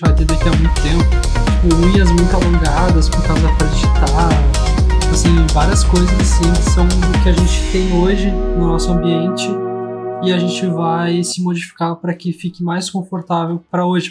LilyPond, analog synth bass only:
\new Staff \with { instrumentName = "Analog synth bass" } { \clef bass \time 4/4 \key ees \dorian \tempo 4 = 127 r16 ees,,16 ees,,16 ees,,16 r16 ees,,16 ees,,16 ees,,16 r16 ees,,16 ees,,16 ees,,16 r16 ees,,16 ees,,16 ees,,16 | r16 ees,,16 ees,,16 ees,,16 r16 ees,,16 ees,,16 ees,,16 r16 ees,,16 ees,,16 ees,,16 r16 ees,,16 ees,,16 ees,,16 | r16 aes,,16 aes,,16 aes,,16 r16 aes,,16 aes,,16 aes,,16 r16 aes,,16 aes,,16 aes,,16 r16 aes,,16 aes,,16 aes,,16 | r16 aes,,16 aes,,16 aes,,16 r16 aes,,16 aes,,16 aes,,16 r16 aes,,16 aes,,16 aes,,16 r16 aes,,16 ees,,8~ |
ees,,2. r4 | r1 | }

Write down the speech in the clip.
vai ter daqui a muito tempo? Tipo, unhas muito alongadas por causa para digitar. Tipo assim, várias coisas assim que são do que a gente tem hoje no nosso ambiente e a gente vai se modificar para que fique mais confortável para hoje.